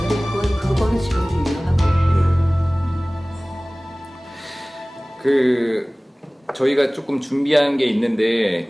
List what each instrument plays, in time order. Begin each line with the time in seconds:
Already playing: fingered electric bass A1, reed electric piano G3 E4 F4 C5, string section D5 D6
0.10 clean electric guitar G3 C4 F4, snare, closed hi-hat, tambourine
0.44 muted clean electric guitar stroke, muted fingered electric bass stroke, kick, closed hi-hat, tambourine
0.62 fingered electric bass C2, clean electric guitar G3 C4 F4, closed hi-hat, tambourine
0.76 fingered electric bass G1, reed electric piano A#3 F4 G4 A4, string section A#4 A#5, muted clean electric guitar stroke, kick, closed hi-hat, tambourine
0.86 reed electric piano A#4
0.95 tambourine
1.10 clean electric guitar A#3 F4 A4, muted fingered electric bass stroke, kick, closed hi-hat, tambourine
1.29 fingered electric bass E1, muted clean electric guitar stroke, closed hi-hat
1.45 snare, closed hi-hat, tambourine
1.63 fingered electric bass F1, muted clean electric guitar stroke
1.76 fingered electric bass F1, reed electric piano A3 E4, clean electric guitar C4, string section E4 E5 A5, kick, crash, tambourine
1.80 reed electric piano F3 C5, clean electric guitar E4 A4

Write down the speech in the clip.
그리고 그거 그거는 지금도 유효하고요. 네. 그 저희가 조금 준비한 게 있는데